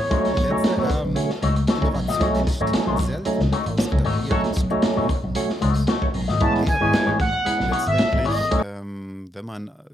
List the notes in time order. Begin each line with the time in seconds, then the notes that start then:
Already playing: C#5
0.00 A1
0.10 B1 F#3 A3 C#4 D#4 F#4 C#5, kick, closed hi-hat
0.24 muted clean electric guitar stroke, snare, closed hi-hat
0.37 B1, muted clean electric guitar stroke, kick, closed hi-hat
0.51 F#3 A3 C#4 D#4 F#4 C#5
0.64 muted fingered electric bass stroke, muted clean electric guitar stroke, snare, closed hi-hat
0.77 B2 A3 D#4 F#4 C#5
0.88 B4, muted clean electric guitar stroke, kick, closed hi-hat
1.04 B1, muted clean electric guitar stroke
1.15 F#3 A3 C#4 F#4, closed hi-hat
1.30 muted clean electric guitar stroke, snare
1.42 C#2 A3 C#4 D#4 F#4 C#5, closed hi-hat
1.56 muted clean electric guitar stroke, closed hi-hat
1.67 A3 D#4 F#4 C#5, snare, closed hi-hat
1.81 F#3 A3 C#4 D#4, kick
1.93 B1 C#4 D#4, muted clean electric guitar stroke, open hi-hat
2.08 A1 A3 D#4 F#4 D#5, snare
2.20 B1 F#3 A3 C#4 D#4 F#4 C#5, kick, closed hi-hat
2.35 muted clean electric guitar stroke, snare, closed hi-hat
2.47 muted clean electric guitar stroke, kick, closed hi-hat
2.60 A1 F#3 A3 C#4 D#4 F#4 C#5
2.73 muted fingered electric bass stroke, muted clean electric guitar stroke, snare, closed hi-hat
2.87 B1 A3 D#4 F#4 C#5
2.99 muted clean electric guitar stroke, kick, snare, closed hi-hat
3.14 muted clean electric guitar stroke
3.25 F#3 A3 C#4 D#4, muted fingered electric bass stroke, muted clean electric guitar stroke, closed hi-hat
3.40 C#2, muted clean electric guitar stroke, snare
3.52 A3 C#4 D#4 F#4 C#5, closed hi-hat
3.66 A1, muted clean electric guitar stroke, closed hi-hat
3.78 muted clean electric guitar stroke, snare, closed hi-hat
3.92 C#2 F#3 A3 C#4 D#4, muted clean electric guitar stroke, kick
4.04 G#1 A3 C#4 D#4 F#4 C#5, open hi-hat
4.19 A1, muted clean electric guitar stroke
4.30 B1 F#3 A3 C#4 D#4 F#4 A4 C#5, kick, closed hi-hat
4.44 muted clean electric guitar stroke, snare, closed hi-hat
4.56 B1, muted clean electric guitar stroke, kick, closed hi-hat
4.70 F#3 A3 C#4 D#4 F#4 C#5
4.82 muted clean electric guitar stroke, muted fingered electric bass stroke, snare, closed hi-hat
4.96 B2 A3 D#4 F#4 C#5
5.09 muted clean electric guitar stroke, kick, closed hi-hat
5.24 B1, muted clean electric guitar stroke
5.35 F#3 A3 C#4 F#4, closed hi-hat
5.49 muted clean electric guitar stroke, snare
5.61 C#2 A3 C#4 D#4 F#4 C#5, closed hi-hat
5.75 muted clean electric guitar stroke, closed hi-hat
5.87 A3 D#4 F#4 C#5, snare, closed hi-hat
6.02 F#3 A3 C#4 F#4, kick
6.14 B1 C#4 D#4, muted clean electric guitar stroke, open hi-hat
6.28 G#1 A3 D#4 F#4 D#5, snare
6.40 A1 G#3 B3 C#4 E4 G#4 C#5 A5, kick, closed hi-hat
6.55 muted clean electric guitar stroke, snare
6.66 G#5, muted clean electric guitar stroke, kick, closed hi-hat
6.81 G#1 G#3 B3 C#4 E4 G#4 C#5
6.93 muted fingered electric bass stroke, muted clean electric guitar stroke, snare, closed hi-hat
7.06 A1 B3 E4 G#4 C#5
7.19 F#5, muted clean electric guitar stroke, kick, snare, closed hi-hat
7.33 muted clean electric guitar stroke
7.45 G#3 B3 C#4 E4, muted clean electric guitar stroke, muted fingered electric bass stroke, closed hi-hat
7.59 B1, muted clean electric guitar stroke, snare
7.71 B3 C#4 E4 F#4 G#4 C#5, closed hi-hat
7.86 G#1 E5, muted clean electric guitar stroke, closed hi-hat
7.97 muted clean electric guitar stroke, snare, closed hi-hat
8.12 A1 G#3 B3 C#4 D#4, muted clean electric guitar stroke, kick
8.24 G#1 B3 C#4 E4 G#4 C#5 D#5, open hi-hat
8.39 A1, muted clean electric guitar stroke
8.51 B1 F#3 A3 C#4 D#4 F#4 C#5, kick, closed hi-hat